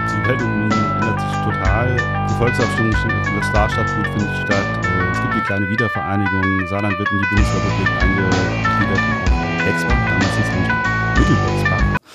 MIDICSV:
0, 0, Header, 1, 4, 480
1, 0, Start_track
1, 0, Tempo, 634249
1, 1252, Time_signature, 6, 3, 24, 8
1, 9060, End_track
2, 0, Start_track
2, 0, Title_t, "Clean electric guitar"
2, 0, Program_c, 0, 27
2, 0, Note_on_c, 0, 69, 63
2, 174, Note_off_c, 0, 69, 0
2, 184, Note_on_c, 0, 73, 61
2, 304, Note_off_c, 0, 73, 0
2, 304, Note_on_c, 0, 71, 69
2, 537, Note_off_c, 0, 71, 0
2, 540, Note_on_c, 0, 76, 69
2, 770, Note_on_c, 0, 71, 74
2, 776, Note_off_c, 0, 76, 0
2, 883, Note_off_c, 0, 71, 0
2, 886, Note_on_c, 0, 67, 66
2, 1000, Note_off_c, 0, 67, 0
2, 1009, Note_on_c, 0, 67, 67
2, 1134, Note_off_c, 0, 67, 0
2, 1134, Note_on_c, 0, 69, 68
2, 1261, Note_off_c, 0, 69, 0
2, 1261, Note_on_c, 0, 71, 79
2, 1497, Note_off_c, 0, 71, 0
2, 1502, Note_on_c, 0, 74, 70
2, 1617, Note_off_c, 0, 74, 0
2, 1624, Note_on_c, 0, 67, 67
2, 1859, Note_off_c, 0, 67, 0
2, 1870, Note_on_c, 0, 71, 61
2, 1980, Note_off_c, 0, 71, 0
2, 1983, Note_on_c, 0, 73, 73
2, 2097, Note_off_c, 0, 73, 0
2, 2100, Note_on_c, 0, 74, 63
2, 2217, Note_off_c, 0, 74, 0
2, 2226, Note_on_c, 0, 71, 74
2, 2337, Note_off_c, 0, 71, 0
2, 2340, Note_on_c, 0, 74, 65
2, 2457, Note_off_c, 0, 74, 0
2, 2469, Note_on_c, 0, 73, 70
2, 2582, Note_off_c, 0, 73, 0
2, 2586, Note_on_c, 0, 71, 65
2, 2685, Note_off_c, 0, 71, 0
2, 2694, Note_on_c, 0, 71, 80
2, 2811, Note_off_c, 0, 71, 0
2, 2814, Note_on_c, 0, 69, 70
2, 3059, Note_off_c, 0, 69, 0
2, 3059, Note_on_c, 0, 73, 61
2, 3181, Note_off_c, 0, 73, 0
2, 3181, Note_on_c, 0, 71, 73
2, 3410, Note_off_c, 0, 71, 0
2, 3413, Note_on_c, 0, 74, 76
2, 3654, Note_off_c, 0, 74, 0
2, 3663, Note_on_c, 0, 69, 77
2, 3779, Note_off_c, 0, 69, 0
2, 3785, Note_on_c, 0, 66, 69
2, 3890, Note_off_c, 0, 66, 0
2, 3899, Note_on_c, 0, 66, 73
2, 4017, Note_off_c, 0, 66, 0
2, 4021, Note_on_c, 0, 69, 67
2, 4141, Note_off_c, 0, 69, 0
2, 4141, Note_on_c, 0, 71, 81
2, 4374, Note_off_c, 0, 71, 0
2, 4377, Note_on_c, 0, 74, 72
2, 4497, Note_off_c, 0, 74, 0
2, 4503, Note_on_c, 0, 67, 64
2, 4736, Note_on_c, 0, 71, 62
2, 4739, Note_off_c, 0, 67, 0
2, 4856, Note_off_c, 0, 71, 0
2, 4864, Note_on_c, 0, 73, 78
2, 4987, Note_off_c, 0, 73, 0
2, 4987, Note_on_c, 0, 74, 66
2, 5108, Note_off_c, 0, 74, 0
2, 5108, Note_on_c, 0, 71, 75
2, 5224, Note_off_c, 0, 71, 0
2, 5224, Note_on_c, 0, 74, 71
2, 5338, Note_off_c, 0, 74, 0
2, 5341, Note_on_c, 0, 73, 74
2, 5458, Note_off_c, 0, 73, 0
2, 5470, Note_on_c, 0, 71, 70
2, 5583, Note_off_c, 0, 71, 0
2, 5583, Note_on_c, 0, 74, 88
2, 5830, Note_off_c, 0, 74, 0
2, 5830, Note_on_c, 0, 71, 74
2, 5942, Note_off_c, 0, 71, 0
2, 5949, Note_on_c, 0, 74, 70
2, 6062, Note_off_c, 0, 74, 0
2, 6065, Note_on_c, 0, 73, 76
2, 6191, Note_off_c, 0, 73, 0
2, 6191, Note_on_c, 0, 71, 70
2, 6422, Note_off_c, 0, 71, 0
2, 6422, Note_on_c, 0, 67, 74
2, 6538, Note_off_c, 0, 67, 0
2, 6545, Note_on_c, 0, 69, 85
2, 6667, Note_off_c, 0, 69, 0
2, 6667, Note_on_c, 0, 73, 77
2, 6780, Note_off_c, 0, 73, 0
2, 6795, Note_on_c, 0, 74, 85
2, 6898, Note_off_c, 0, 74, 0
2, 6898, Note_on_c, 0, 73, 74
2, 7014, Note_off_c, 0, 73, 0
2, 7014, Note_on_c, 0, 71, 88
2, 7138, Note_off_c, 0, 71, 0
2, 7138, Note_on_c, 0, 67, 73
2, 7263, Note_off_c, 0, 67, 0
2, 7263, Note_on_c, 0, 71, 84
2, 7495, Note_off_c, 0, 71, 0
2, 7498, Note_on_c, 0, 67, 80
2, 7619, Note_off_c, 0, 67, 0
2, 7619, Note_on_c, 0, 71, 74
2, 7733, Note_off_c, 0, 71, 0
2, 7733, Note_on_c, 0, 74, 91
2, 7965, Note_off_c, 0, 74, 0
2, 7965, Note_on_c, 0, 73, 86
2, 8087, Note_off_c, 0, 73, 0
2, 8094, Note_on_c, 0, 71, 76
2, 8211, Note_on_c, 0, 66, 79
2, 8212, Note_off_c, 0, 71, 0
2, 8450, Note_off_c, 0, 66, 0
2, 8456, Note_on_c, 0, 74, 88
2, 8689, Note_off_c, 0, 74, 0
2, 8689, Note_on_c, 0, 71, 74
2, 8808, Note_off_c, 0, 71, 0
2, 8820, Note_on_c, 0, 74, 75
2, 8932, Note_off_c, 0, 74, 0
2, 8932, Note_on_c, 0, 73, 85
2, 9050, Note_off_c, 0, 73, 0
2, 9060, End_track
3, 0, Start_track
3, 0, Title_t, "Fingered electric bass"
3, 0, Program_c, 1, 33
3, 0, Note_on_c, 1, 33, 82
3, 444, Note_off_c, 1, 33, 0
3, 526, Note_on_c, 1, 31, 77
3, 1163, Note_off_c, 1, 31, 0
3, 1249, Note_on_c, 1, 31, 97
3, 2097, Note_off_c, 1, 31, 0
3, 2210, Note_on_c, 1, 31, 69
3, 2635, Note_off_c, 1, 31, 0
3, 2687, Note_on_c, 1, 30, 81
3, 3325, Note_off_c, 1, 30, 0
3, 3407, Note_on_c, 1, 33, 88
3, 4045, Note_off_c, 1, 33, 0
3, 5578, Note_on_c, 1, 33, 96
3, 5999, Note_off_c, 1, 33, 0
3, 6055, Note_on_c, 1, 33, 105
3, 6898, Note_off_c, 1, 33, 0
3, 7013, Note_on_c, 1, 40, 96
3, 7435, Note_off_c, 1, 40, 0
3, 7492, Note_on_c, 1, 33, 91
3, 8124, Note_off_c, 1, 33, 0
3, 8210, Note_on_c, 1, 33, 99
3, 8421, Note_off_c, 1, 33, 0
3, 8445, Note_on_c, 1, 31, 101
3, 8868, Note_off_c, 1, 31, 0
3, 8919, Note_on_c, 1, 31, 106
3, 9060, Note_off_c, 1, 31, 0
3, 9060, End_track
4, 0, Start_track
4, 0, Title_t, "Drums"
4, 62, Note_on_c, 9, 42, 49
4, 137, Note_off_c, 9, 42, 0
4, 295, Note_on_c, 9, 42, 52
4, 371, Note_off_c, 9, 42, 0
4, 534, Note_on_c, 9, 42, 70
4, 535, Note_on_c, 9, 38, 94
4, 610, Note_off_c, 9, 38, 0
4, 610, Note_off_c, 9, 42, 0
4, 771, Note_on_c, 9, 42, 62
4, 847, Note_off_c, 9, 42, 0
4, 1008, Note_on_c, 9, 42, 54
4, 1084, Note_off_c, 9, 42, 0
4, 1248, Note_on_c, 9, 42, 79
4, 1249, Note_on_c, 9, 36, 107
4, 1324, Note_off_c, 9, 42, 0
4, 1325, Note_off_c, 9, 36, 0
4, 1497, Note_on_c, 9, 42, 54
4, 1573, Note_off_c, 9, 42, 0
4, 1731, Note_on_c, 9, 42, 63
4, 1806, Note_off_c, 9, 42, 0
4, 1963, Note_on_c, 9, 42, 79
4, 1964, Note_on_c, 9, 38, 99
4, 2039, Note_off_c, 9, 38, 0
4, 2039, Note_off_c, 9, 42, 0
4, 2210, Note_on_c, 9, 36, 72
4, 2212, Note_on_c, 9, 42, 60
4, 2286, Note_off_c, 9, 36, 0
4, 2287, Note_off_c, 9, 42, 0
4, 2452, Note_on_c, 9, 42, 56
4, 2528, Note_off_c, 9, 42, 0
4, 2688, Note_on_c, 9, 42, 75
4, 2689, Note_on_c, 9, 36, 105
4, 2764, Note_off_c, 9, 42, 0
4, 2765, Note_off_c, 9, 36, 0
4, 2930, Note_on_c, 9, 42, 56
4, 3006, Note_off_c, 9, 42, 0
4, 3172, Note_on_c, 9, 42, 57
4, 3247, Note_off_c, 9, 42, 0
4, 3414, Note_on_c, 9, 42, 71
4, 3415, Note_on_c, 9, 38, 100
4, 3489, Note_off_c, 9, 42, 0
4, 3490, Note_off_c, 9, 38, 0
4, 3652, Note_on_c, 9, 42, 54
4, 3728, Note_off_c, 9, 42, 0
4, 3890, Note_on_c, 9, 42, 55
4, 3966, Note_off_c, 9, 42, 0
4, 5578, Note_on_c, 9, 36, 121
4, 5578, Note_on_c, 9, 49, 125
4, 5654, Note_off_c, 9, 36, 0
4, 5654, Note_off_c, 9, 49, 0
4, 5821, Note_on_c, 9, 51, 76
4, 5896, Note_off_c, 9, 51, 0
4, 6057, Note_on_c, 9, 36, 85
4, 6059, Note_on_c, 9, 51, 78
4, 6133, Note_off_c, 9, 36, 0
4, 6135, Note_off_c, 9, 51, 0
4, 6294, Note_on_c, 9, 51, 109
4, 6295, Note_on_c, 9, 38, 120
4, 6370, Note_off_c, 9, 51, 0
4, 6371, Note_off_c, 9, 38, 0
4, 6536, Note_on_c, 9, 51, 80
4, 6612, Note_off_c, 9, 51, 0
4, 6774, Note_on_c, 9, 51, 73
4, 6850, Note_off_c, 9, 51, 0
4, 7010, Note_on_c, 9, 51, 102
4, 7012, Note_on_c, 9, 36, 117
4, 7086, Note_off_c, 9, 51, 0
4, 7088, Note_off_c, 9, 36, 0
4, 7253, Note_on_c, 9, 51, 73
4, 7328, Note_off_c, 9, 51, 0
4, 7490, Note_on_c, 9, 36, 81
4, 7490, Note_on_c, 9, 51, 75
4, 7565, Note_off_c, 9, 51, 0
4, 7566, Note_off_c, 9, 36, 0
4, 7725, Note_on_c, 9, 51, 100
4, 7726, Note_on_c, 9, 38, 117
4, 7801, Note_off_c, 9, 51, 0
4, 7802, Note_off_c, 9, 38, 0
4, 7964, Note_on_c, 9, 51, 77
4, 8040, Note_off_c, 9, 51, 0
4, 8207, Note_on_c, 9, 51, 74
4, 8283, Note_off_c, 9, 51, 0
4, 8440, Note_on_c, 9, 49, 106
4, 8446, Note_on_c, 9, 36, 114
4, 8516, Note_off_c, 9, 49, 0
4, 8521, Note_off_c, 9, 36, 0
4, 8684, Note_on_c, 9, 51, 77
4, 8760, Note_off_c, 9, 51, 0
4, 8918, Note_on_c, 9, 51, 77
4, 8924, Note_on_c, 9, 36, 77
4, 8994, Note_off_c, 9, 51, 0
4, 8999, Note_off_c, 9, 36, 0
4, 9060, End_track
0, 0, End_of_file